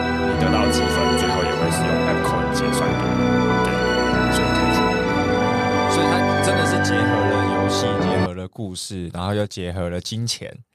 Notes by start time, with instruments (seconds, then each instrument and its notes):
Already playing: tuba E1, grand piano E2 B2 B3 G4 B4 B5, double bass section E2, french horn section G3 B3, bassoon B3, cello section E4, viola section G4, violin section B4 G5 E6, oboe B4, flute section G6
0.02 viola section B3, grand piano G4
0.18 grand piano B4
0.33 grand piano D#2, tuba D#2, double bass section D#2, french horn section A3, viola section B3 F#4, cello section F#4, clarinet A4, violin section D#5 F#6, flute section F#6
0.48 grand piano D#3
0.64 viola section A3, grand piano B3
0.81 grand piano A4
0.97 viola section B3, violin section A4 F#5, grand piano B5
1.14 grand piano B4
1.29 viola section C4, grand piano A4
1.45 grand piano B4
1.59 tuba E1, double bass section E2, grand piano E2, viola section C#4 F#4, cello section E4, clarinet G4, violin section A4 B4 E6, flute section G6
1.78 grand piano B2
1.93 grand piano B3, viola section E4
2.09 grand piano G4
2.23 tuba C#2, double bass section C#2, french horn section G3, viola section B3 E4, cello section B3, violin section G4 B5, grand piano B5
2.42 grand piano B4
2.56 cello section C#4, grand piano G4, violin section C#6
2.72 grand piano B4
2.86 grand piano B1, double bass section B1, tuba B1, french horn section A3 B3, bassoon B3, viola section D4, cello section D4, violin section F#4 D6, clarinet A4, oboe B4, flute section F#6
3.03 grand piano F#2
3.19 grand piano B3
3.34 grand piano A4
3.50 viola section A3 F#4, violin section B4 D5, grand piano B5
3.66 grand piano B4
3.79 cello section F#4, grand piano A4, violin section F#6
3.96 grand piano B4
4.11 grand piano B1, viola section B3 E4, cello section E4, violin section B4 D5 E6
4.28 grand piano F#2
4.45 grand piano B3
4.62 grand piano A4
4.75 double bass section A1, tuba A1, viola section D4, violin section F#4 F#5, grand piano B5
4.93 grand piano B4
5.08 viola section C#4, cello section D4, grand piano A4, violin section D6
5.26 grand piano B4
5.39 tuba G1, double bass section G1, grand piano G2, french horn section G3, viola section D4, clarinet G4, violin section G4 B5, oboe D5, flute section G6
5.56 grand piano D3
5.74 grand piano D4
5.88 grand piano G4
6.03 viola section B3, violin section B4 G5, grand piano B5
6.20 grand piano D5
6.35 viola section A3, cello section C#4, grand piano G4, violin section C#6
6.53 grand piano B4
6.68 grand piano G2, viola section G3 D4, cello section B3, violin section B4 B5
6.85 grand piano D3
7.01 grand piano D4
7.18 grand piano G4
7.33 viola section B3, cello section D4, violin section G5 D6, grand piano B5
7.50 grand piano D5
7.64 viola section C#4, grand piano G4
7.83 grand piano B4
7.97 tuba F#1, double bass section F#1, grand piano F#2, french horn section F#3 D4, cello section F#3, viola section A3 D4, bassoon A3, clarinet F#4, violin section A4 D5 F#5, flute section A6
8.16 grand piano F#3